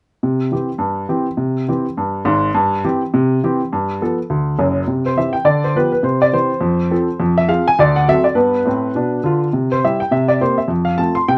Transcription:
0.23 C3
0.52 E3 C4 G4
0.78 G2
1.09 E3 C4 G4
1.37 C3
1.68 E3 C4 G4
1.97 G2
2.25 G#1 G#2
2.54 G2
2.84 E3 C4 G4
3.14 C3
3.44 E3 C4 G4
3.73 G2
4.01 F3 B3 A4
4.30 D2
4.59 F#1 F#2
4.88 C3
5.06 C5
5.17 E3 C4 G4 E5
5.33 G5
5.45 D3 D5
5.64 C5
5.75 F3 B3 G4 B4
5.92 B4
6.03 C3 C5
6.22 D5
6.33 E3 C4 G4 C5
6.61 F2
6.91 F3 C4 A4
7.20 F2
7.38 E5
7.48 F3 C4 G#4 F5
7.68 G#5
7.79 D2 D5
7.96 F#5
8.08 F#3 C4 A4 E5
8.24 D5
8.35 G2 B3 B4
8.65 A2 C4
8.95 B2 D4
9.24 D3 F4
9.53 C3
9.72 C5
9.84 G3 E4 G4 E5
10.00 G5
10.11 C3 E5
10.28 D5
10.41 A#3 C4 G4 C5
10.58 E5
10.68 F2
10.85 F5
10.98 A3 C4 F4 A5
11.15 C6
11.28 C3 G5

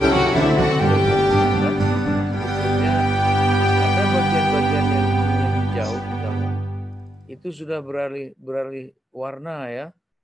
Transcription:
Already playing: C#3 A#3 C#4 E4 G4 G5
0.02 E4
0.13 C#2 C#3 C#4 F#4 F#5
0.24 E4
0.35 D2 D3 A3 C4 D4 E4 E5
0.47 C4
0.58 D2 D3 D4 F#4 F#5
0.71 C4
0.81 G1 G2 D4 G4 G5
0.94 B3
1.05 G1 G2 D4
1.18 B3
1.29 G1 G2 B3 D4
1.42 B3
1.54 G1 G2 D4
1.68 B3
1.79 G1 G2 B3 D4
1.93 B3
2.06 G1 G2 D4
2.20 B3
2.33 G1 G2 B3 G4 G5
2.40 G3
2.47 B3
2.55 D4
2.62 B4

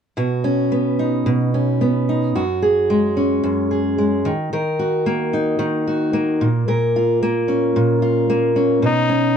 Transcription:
0.17 B2 F#4
0.44 C#4
0.72 B3
0.99 D#4
1.26 B2
1.54 C#4
1.81 B3
2.09 D#4
2.35 F#2 F#4
2.62 G#4
2.90 G#3
3.17 C#4
3.44 F#2
3.71 G#4
3.98 G#3
4.25 D#3
4.53 D#3 A#4
4.79 F#4
5.06 A#3
5.33 D#4
5.59 D#3
5.87 F#4
6.13 A#3
6.41 A#2
6.68 A#2 A#4
6.96 F4
7.23 A#3
7.48 C#4
7.76 A#2
8.02 F4
8.30 A#3
8.56 C#4
8.82 B2 D#4
9.09 C#4

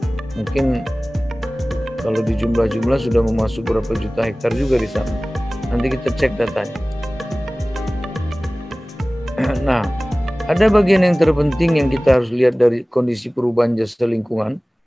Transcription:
0.01 A#1 D3 A#3 C4 A4, kick, low conga, shaker
0.19 D5
0.30 C5, shaker
0.45 A1 D3 A#3 C4 D4, cross-stick, shaker
0.58 A4 F5, kick, high bongo, low bongo, shaker
0.75 low bongo
0.86 A#1 C5 D5, cross-stick, shaker
1.03 shaker
1.14 A#1, kick, high bongo, low conga, shaker
1.31 A#4
1.41 D3 A#3 C4 A4 A#4 C5, cross-stick, shaker
1.59 A1, low bongo, shaker
1.71 C5, kick, cross-stick, high bongo, shaker
1.87 C5
1.98 D5, cross-stick, low bongo, low conga, shaker
2.15 C5, shaker
2.26 A#1 D3 A#3 C4 A4, kick, low conga, shaker
2.43 D5
2.55 C5, shaker
2.70 D3 A#3 C4 G#4, cross-stick, shaker
2.79 A#4, shaker
2.83 A#4, kick, high bongo, low bongo
3.00 low bongo
3.11 A#1, kick, shaker
3.27 shaker
3.39 kick, high bongo, low conga, shaker
3.66 F1 D3 A#3 C4 D4 A4 D5, cross-stick, shaker
3.83 low bongo, shaker
3.95 F5, kick, cross-stick, high bongo, shaker
4.22 G4, cross-stick, low bongo, low conga, shaker
4.40 shaker
4.50 G#1 C3 D#3 G#3 C4 D#4 G4 G#4 C5, kick, crash, low conga, shaker
4.74 F5
4.79 C5 D#5, shaker
4.94 G1 D#3 G#3 C4 G4, cross-stick, shaker
5.06 kick, high bongo, low bongo, shaker
5.24 A#4
5.35 G#1 G5, cross-stick, shaker
5.50 D#3 G#3 C4 G4 C5, shaker
5.63 G#1 F5, kick, low conga, shaker
5.80 D5
5.91 D#5, cross-stick, shaker
6.07 G1 D5, low bongo, shaker
6.19 kick, cross-stick, high bongo, shaker
6.47 C5 D5, cross-stick, low bongo, low conga, shaker
6.65 shaker
6.74 G#1 D#3 G#3 C4 F4 G4 G#4 D#5, kick, low conga, shaker
7.03 C5, shaker
7.19 D#3 G#3 C4 G4, cross-stick, shaker
7.31 kick, high bongo, low bongo, shaker
7.48 A#4
7.59 G#1, shaker
7.74 D#3 G#3 C4 G4 C5, shaker
7.87 kick, low conga, shaker
8.04 D5
8.15 D#2, cross-stick, shaker
8.32 D5, low bongo, shaker
8.43 kick, cross-stick, high bongo, shaker
8.71 C5, cross-stick, low bongo, low conga, shaker
8.89 shaker
8.99 A#1 D3 A#3 C4 D4 A4 A#4, kick, low conga, shaker
9.27 C5 D5, shaker
9.43 A1 D3 A#3 C4 F4, cross-stick, shaker
9.52 G4, shaker
9.56 kick, high bongo, low bongo
9.72 A#4
9.84 A#1 G5, cross-stick, shaker
9.99 D3 A#3 C4 A4 C5, shaker
10.11 A#1 F5, kick, low conga, shaker
10.28 D5
10.40 F5, cross-stick, shaker
10.56 A1 D5, low bongo, shaker
10.68 kick, cross-stick, high bongo, shaker
10.95 C5 G5, cross-stick, low bongo, low conga, shaker
11.13 shaker
11.23 A#1 D3 A#3 C4 F4 G4 A4 A5, kick, low conga, shaker
11.52 C5, shaker
11.67 D3 A#3 C4 A4, cross-stick, shaker
11.79 kick, high bongo, low bongo, shaker
11.97 A#4, low bongo
12.08 A#1 G5, kick, shaker

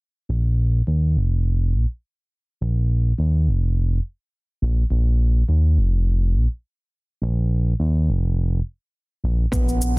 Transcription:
0.29 A#1
0.87 D#2
1.16 F1
1.74 A#1
2.61 A#1
3.18 D#2
3.47 F1
4.62 A#1
4.90 A#1
5.49 D#2
5.77 F1
6.35 A#1
7.22 A#1
7.80 D#2
8.08 F1
9.24 A#1
9.52 A#1 B3, kick, cabasa
9.69 cabasa
9.82 cabasa

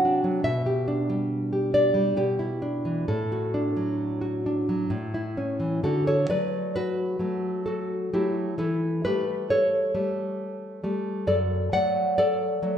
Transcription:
Already playing: C3 F#3 F#4 F#5
0.05 D4
0.24 F#3
0.44 B2 E5
0.66 G4
0.88 D4
1.10 G3
1.53 G4
1.74 D4 D5
1.94 G3
2.17 B2 G4
2.39 E4
2.62 D4
2.85 E3
3.08 A2 A4
3.32 F#4
3.54 D4
3.77 F#3
4.21 F#4
4.46 D4
4.69 F#3
4.90 A2
5.14 E4
5.37 C#4
5.60 E3
5.84 D3 F#4 A4
6.07 A4 C#5
6.29 F#3 A3 B4 D5
6.76 F#4 B4
7.19 F#3 A3
7.66 F#4 A4
8.13 F#3 A3 E4 G4
8.58 E3 E4 A4
9.05 G3 A3 G4 B4
9.50 A4 C#5
9.95 G3 A3
10.84 G3 A3
11.27 F#2 A4 D5
11.73 F#3 A3 D5 F#5
12.18 A4 D5
12.63 F#3 A3

